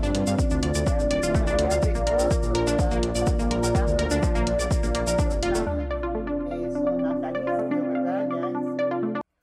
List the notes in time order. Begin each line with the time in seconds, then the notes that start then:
Already playing: C4 F4 D5
0.03 G2 D4, shaker
0.15 G2, closed hi-hat
0.27 G2 F5, shaker
0.39 kick, shaker
0.50 D2 D4, shaker
0.63 D2 D5, closed hi-hat
0.74 D2 D5, shaker
0.87 D4, kick, shaker
0.99 D1, shaker
1.11 D1 D5, closed hi-hat
1.23 D1 F4, shaker
1.35 A3, kick, shaker
1.47 D2 D4, shaker
1.59 D2, closed hi-hat
1.71 D2 F5, shaker
1.82 A#3, kick, shaker
1.95 A#1 A#3, shaker
2.07 A#1 A#4, closed hi-hat
2.19 A#1 A#4, shaker
2.31 A#3, kick, shaker
2.43 A#1, shaker
2.55 A#1 A#4, closed hi-hat
2.67 A#1 D4, shaker
2.79 F3, kick, shaker
2.91 A#1 A#3, shaker
3.03 A#1, closed hi-hat
3.15 A#1 D5, shaker
3.27 kick, shaker
3.39 A#1 A#3, shaker
3.51 A#1 A#4, closed hi-hat
3.63 A#1 A#4, shaker
3.75 A#3, kick, shaker
3.87 D2, shaker
3.99 D2 A#4, closed hi-hat
4.11 D2 D4, shaker
4.23 F3, kick, shaker
4.35 A#1 A#3, shaker
4.47 A#1, closed hi-hat
4.59 A#1 D5, shaker
4.71 kick, shaker
4.83 A#1 A#3, shaker
4.95 A#1 A#3, closed hi-hat
5.07 A#1 A#4, shaker
5.19 D4, kick, shaker
5.30 F1, shaker
5.43 F1 F4, closed hi-hat
5.55 F1 A3, shaker
5.67 C4 D4 F4 D5, sub drop
5.91 D5
6.03 F4
6.15 A3
6.27 D4
6.51 F5
6.75 D4
6.87 D5
6.99 D5
7.11 D4
7.35 D5
7.47 F4
7.59 A3
7.71 D4
7.95 F5
8.19 D4
8.31 D5
8.43 D5
8.55 D4
8.79 D5
8.91 F4
9.03 A3
9.15 D4